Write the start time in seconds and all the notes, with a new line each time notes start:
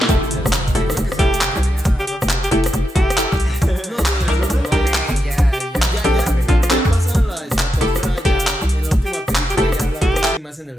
0.01 snare
0.09 F1 E4 G4 A4, kick, closed hi-hat, impact, shaker
0.24 shaker
0.31 open hi-hat
0.46 F1, cross-stick, shaker
0.53 clap, closed hi-hat, shaker
0.68 kick, closed hi-hat, shaker
0.75 F1 E4 G4 A4, open hi-hat
0.90 cross-stick, shaker
0.97 F1, closed hi-hat, shaker
1.12 cross-stick, shaker
1.19 F1 E4 G4 A4, kick, open hi-hat
1.34 closed hi-hat, shaker
1.41 clap, closed hi-hat, shaker
1.56 C2, shaker
1.63 open hi-hat
1.78 shaker
1.85 F1, kick, closed hi-hat, shaker
1.99 G4, shaker
2.07 G4, open hi-hat
2.22 F1, cross-stick, shaker
2.29 clap, closed hi-hat, shaker
2.44 G4, closed hi-hat, shaker
2.51 F1 E4 G4 A4, open hi-hat
2.66 cross-stick, shaker
2.73 F1, closed hi-hat, shaker
2.89 shaker
2.95 F1 E4 G4 A4, kick, open hi-hat
3.10 cross-stick, closed hi-hat, shaker
3.18 E4 G4 A4, clap, closed hi-hat, shaker
3.32 C2, kick, shaker
3.40 open hi-hat
3.55 shaker
3.62 C2, kick, closed hi-hat, shaker
3.76 shaker
3.84 open hi-hat
3.98 C2, cross-stick, shaker
4.06 clap, closed hi-hat, shaker
4.20 kick, closed hi-hat, shaker
4.28 C2 D4 E4 A#4, open hi-hat
4.43 cross-stick, shaker
4.50 C2, closed hi-hat, shaker
4.65 cross-stick, shaker
4.72 C2 D4 E4 G4 A#4, kick, open hi-hat
4.87 closed hi-hat, shaker
4.94 clap, closed hi-hat, shaker
5.08 G1, shaker
5.16 open hi-hat
5.31 shaker
5.38 A#1, kick, closed hi-hat, shaker
5.53 G4, shaker
5.60 G4, open hi-hat
5.75 A#1, cross-stick, shaker
5.82 clap, closed hi-hat, shaker
5.97 closed hi-hat, shaker
6.04 A#1 C4 D4 G4 A4, open hi-hat
6.19 cross-stick, shaker
6.26 A#1, closed hi-hat, shaker
6.41 shaker
6.48 A#1 C4 D4 F4 A4, kick, open hi-hat
6.63 F4, cross-stick, closed hi-hat, shaker
6.71 C4 D4 A4, clap, closed hi-hat, shaker
6.85 F2, kick, shaker
6.93 open hi-hat
7.07 shaker
7.15 F1, kick, closed hi-hat
7.30 shaker
7.37 open hi-hat
7.51 F1, cross-stick, shaker
7.59 clap, closed hi-hat, shaker
7.74 kick, closed hi-hat, shaker
7.81 F1 E4 G4 A4, open hi-hat
7.95 cross-stick, shaker
8.03 F1, closed hi-hat, shaker
8.17 cross-stick, shaker
8.25 F1 E4 G4 A4, kick, open hi-hat
8.40 closed hi-hat, shaker
8.47 clap, closed hi-hat, shaker
8.61 C2, shaker
8.69 open hi-hat
8.84 shaker
8.91 F1, kick, closed hi-hat, shaker
9.06 G4, shaker
9.13 G4, open hi-hat
9.28 F1, cross-stick, shaker
9.35 clap, closed hi-hat, shaker
9.50 G4, closed hi-hat, shaker
9.57 F1 E4 G4 A4, open hi-hat
9.72 cross-stick, shaker
9.79 F1, closed hi-hat, shaker
9.95 shaker
10.02 F1 E4 G4 A4, kick, open hi-hat
10.16 cross-stick, closed hi-hat, shaker
10.24 E4 G4 A4, clap, closed hi-hat, shaker